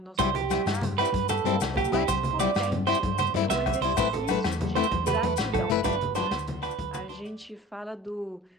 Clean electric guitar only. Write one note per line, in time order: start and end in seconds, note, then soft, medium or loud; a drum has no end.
0.19 0.34 C5 loud
0.36 0.65 G4 medium
0.98 1.28 B4 medium
1.29 1.59 A4 medium
1.77 1.92 G4 medium
1.93 2.08 G4 medium
2.08 2.38 C5 medium
2.40 2.69 D5 medium
2.87 3.17 C5 medium
3.19 3.34 C5 medium
3.35 muted clean electric guitar stroke medium
3.50 3.80 E5 medium
3.82 3.96 C5 medium
3.98 4.12 C5 medium
4.13 4.43 A4 medium
4.75 5.05 C5 medium
5.07 5.37 B4 medium
5.54 5.69 A4 medium
5.84 6.15 B4 medium
6.15 6.46 C5 medium
6.63 6.93 B4 medium
6.95 7.09 B4 medium
7.09 7.24 C5 medium
7.25 7.55 D5 medium
7.56 7.72 B4 medium